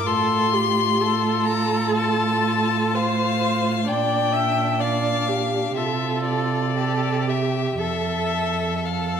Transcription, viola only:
0.07 A4
0.54 G4
1.01 A4
2.95 C5
3.88 D5
4.33 E5
4.80 D5
5.28 G4
5.78 A4
6.77 A4
7.28 G4
7.79 A4
8.85 A4

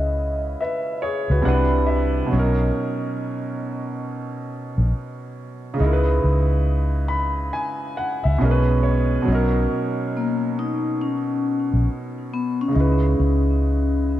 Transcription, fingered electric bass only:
Already playing: C#2
1.30 C#2
1.46 C2
2.33 B1
4.78 A#1
5.80 C#2
6.24 C#2
8.25 C#2
8.41 B1
9.28 B1
11.73 A#1
12.76 C#2
13.20 C#2

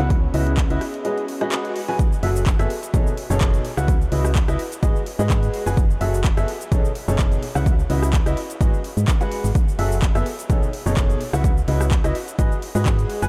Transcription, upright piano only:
0.00 C#3 E4 F#4 B4 F#5
0.34 C#3 E4 F#4 B4 D#5
0.70 E4 F#4 B4 D#5
1.05 G#3 F#4 G#4 B4 D#5
1.41 G#3 F#4 G#4 B4 D#5
1.88 F#3 F#4 G#4 B4 G#5
2.23 F#3 F#4 G#4 A4 E5
2.59 B3 F#4 G#4 A4 E5
2.94 B2 D#4 G#4 A4 C#5
3.30 B2 D#4 G#4 A4 C#5
3.77 C#3 E4 F#4 B4 F#5
4.12 C#3 E4 F#4 B4 D#5
4.48 E4 F#4 B4 D#5
4.83 G#3 F#4 G#4 B4 D#5
5.19 G#3 F#4 G#4 B4 D#5
5.66 F#3 F#4 G#4 B4 G#5
6.01 F#3 F#4 G#4 A4 E5
6.37 B3 F#4 G#4 A4 E5
6.72 B2 D#4 G#4 A4 C#5
7.08 B2 D#4 G#4 A4 C#5
7.55 C#3 E4 F#4 B4 F#5
7.90 C#3 E4 F#4 B4 D#5
8.26 E4 F#4 B4 D#5
8.61 G#3 F#4 G#4 B4 D#5
9.21 G#3 F#4 G#4 B4 F#5
9.79 F#3 F#4 G#4 A4 E5
10.15 B3 F#4 G#4 A4 E5
10.50 B2 D#4 G#4 A4 C#5
10.86 B2 D#4 G#4 A4 C#5
11.33 C#3 E4 F#4 B4 F#5
11.68 C#3 E4 F#4 B4 D#5
12.04 E4 F#4 B4 D#5
12.39 G#3 F#4 G#4 B4 D#5
12.75 G#3 F#4 G#4 B4 D#5
13.22 F#3 F#4 G#4 B4 G#5

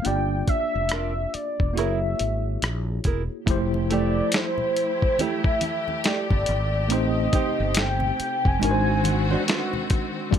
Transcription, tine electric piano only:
0.02 A#3 D4 F4 G4
0.07 D5
1.73 A#3 E4 F#4 G#4
1.78 C#5
3.46 F3 A3 E4 G4
3.51 C5
6.88 A3 C4 D#4 G4
6.93 C5
8.59 G#3 D4 D#4 F#4
8.65 A#4
8.71 C5
10.31 G3 A#3 D4 F4

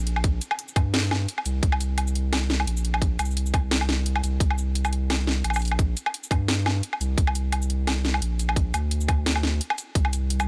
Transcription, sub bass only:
Already playing: A#1
0.76 G2
1.46 C2
1.63 C2
2.67 A#1
3.19 C2
4.23 C2
4.40 C2
5.45 A#1
6.31 G2
7.00 C2
7.18 C2
8.22 A#1
8.74 D2
9.95 C2

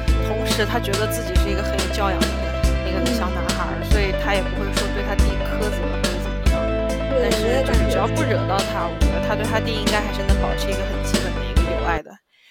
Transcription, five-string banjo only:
Already playing: E4 C5 E5
0.19 C5
0.30 E5
0.41 E4
0.52 C5
0.62 E5
0.73 E4
0.84 C5
0.94 E5
1.05 E4
1.26 E5
1.37 E4
1.48 C5
1.58 E5
1.69 E4
1.79 C5
1.90 E5
2.01 E4
2.11 C5
2.22 E5
2.32 E4
2.43 C5
2.54 E5
2.75 C5
2.86 E5
2.97 E4
3.08 C5
3.18 E5
3.29 E4
3.39 C5
3.50 E5
3.60 E4
3.82 E5
3.92 D4
4.03 B4
4.13 D5
4.24 D4
4.35 B4
4.46 D5
4.56 D4
4.67 B4
4.77 D5
4.88 D4
4.98 B4
5.08 D5
5.30 B4
5.40 D5
5.51 D4
5.62 B4
5.72 D5
5.83 D4
5.93 B4
6.03 D5
6.14 D4
6.25 B4
6.46 E4
6.57 C5
6.68 E5
6.79 E4
6.89 C5
7.00 E5
7.10 E4
7.21 C5
7.32 E5
7.42 E4
7.53 C5
7.64 E5
7.85 C5
7.96 E5
8.06 E4
8.17 C5
8.27 E5
8.38 E4
8.49 C5
8.59 E5
8.70 E4
8.80 C5
9.02 D4
9.12 B4
9.23 D5
9.34 D4
9.44 B4
9.55 D5
9.65 D4
9.76 B4
9.86 D5
9.98 D4
10.09 B4
10.19 D5
10.41 B4
10.51 D5
10.61 D4
10.72 B4
10.83 D5
10.94 D4
11.04 B4
11.15 D5
11.26 D4
11.36 B4
11.57 E4
11.67 C5
11.78 E5
11.89 E4

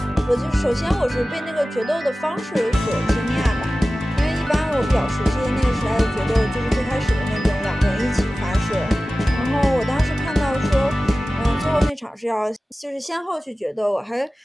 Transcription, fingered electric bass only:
0.00 G1
0.17 G1
0.36 C2
0.53 G2
0.72 G1
0.90 G1
1.10 G#1
2.74 A1
2.92 A1
3.10 A1
3.28 A1
3.46 E1
3.64 A1
3.82 E2
4.01 A1
4.19 G1
4.55 G1
4.73 G1
4.91 C2
5.10 G1
5.27 G1
5.45 G1
5.63 F#1
5.81 F#1
5.99 F#1
6.18 F#1
6.36 C2
6.55 F#1
6.72 F#1
6.91 G1
7.09 G1
7.45 G1
7.63 G1
7.82 C2
8.00 G1
8.18 G1
8.37 G1
8.55 A1
8.73 A1
8.91 A1
9.10 A1
9.27 E1
9.45 A1
9.64 E2
9.82 A1
9.99 G1
10.36 G1
10.54 G1
10.73 C2
10.91 G1
11.09 G1
11.27 F1
11.45 F#1
11.63 F#1
11.82 F#1

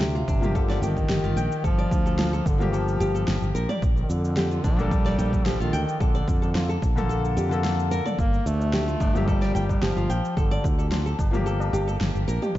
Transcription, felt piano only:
0.40 F3 A#3
0.44 G4
2.58 F3 A#3 G4
4.76 A#3 D4 A4
6.96 D3 A#3 A4
7.49 D3 A#3
7.53 A4
9.13 F3 A#3
9.17 G4
11.31 F3 A#3
11.35 G4

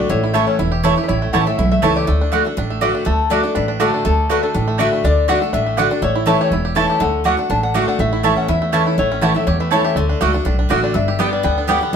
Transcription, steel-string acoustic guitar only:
0.09 A2
0.34 E3 A3 C#4 E4
0.59 E2
0.83 E3 A3 C#4 E4
0.97 C#4 E4
1.09 A2
1.33 E3 A3 C#4 E4
1.46 C#4 E4
1.59 E2
1.82 E3 A3 C#4 E4
2.07 D3
2.32 D3 A3 D4 F#4
2.45 D4 F#4
2.57 A2
2.81 D3 A3 D4 F#4
3.05 D3
3.30 D3 A3 D4 F#4
3.43 D4 F#4
3.56 A2
3.80 D3 A3 D4 F#4
4.05 D3
4.30 D3 A3 D4 F#4
4.54 A2
4.79 D3 A3 D4 F#4
5.05 D3
5.28 D3 A3 D4 F#4
5.42 D4 F#4
5.54 A2
5.78 D3 A3 D4 F#4
5.91 D4 F#4
6.02 A2
6.26 E3 A3 C#4 E4
6.52 E2
6.75 E3 A3 C#4 E4
7.00 D3
7.24 D3 A3 D4 F#4
7.37 D4 F#4
7.50 A2
7.74 D3 A3 D4 F#4
7.99 A2
8.23 E3 A3 C#4 E4
8.48 E2
8.73 E3 A3 C#4 E4
8.98 A2
9.21 E3 A3 C#4 E4
9.35 C#4 E4
9.47 E2
9.71 E3 A3 C#4 E4
9.97 D3
10.21 D3 A3 D4 F#4
10.33 D4 F#4
10.45 A2
10.69 D3 A3 D4 F#4
10.94 G2
11.19 G3 B3 D4 G4
11.43 D3
11.67 G3 B3 D4 G4
11.81 D4 G4

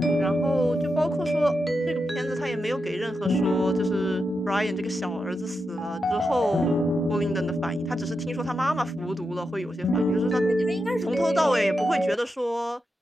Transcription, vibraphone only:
0.02 D5
1.26 D5
1.67 B4
2.09 G#4
10.31 A4
11.13 C#5
11.54 D5
11.78 F#5
11.95 C#5

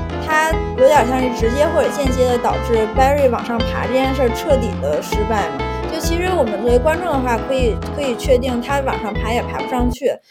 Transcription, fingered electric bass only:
Already playing: E2
0.51 E2
0.96 B1
1.40 E2
2.04 F2
2.50 C2
2.94 F2
3.58 F2
4.04 C2
4.50 F2
5.13 E2
5.59 B1
6.04 E2
6.68 E2
7.13 B1
7.59 E2
8.24 E2
8.70 B1
9.15 E2
9.79 D2

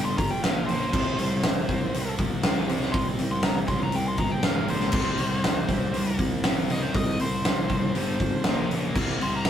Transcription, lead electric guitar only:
0.05 C6
0.18 A#5
0.30 G5
0.43 F5
0.66 C5
2.92 C6
3.32 C6
3.44 A#5
3.68 C6
3.83 A#5
3.96 G5
4.08 C6
4.18 A#5
4.32 G5
4.44 F5
4.70 C5
6.71 D#5
6.83 C5
6.96 D#5
7.21 C5
9.23 C6
9.35 A#5

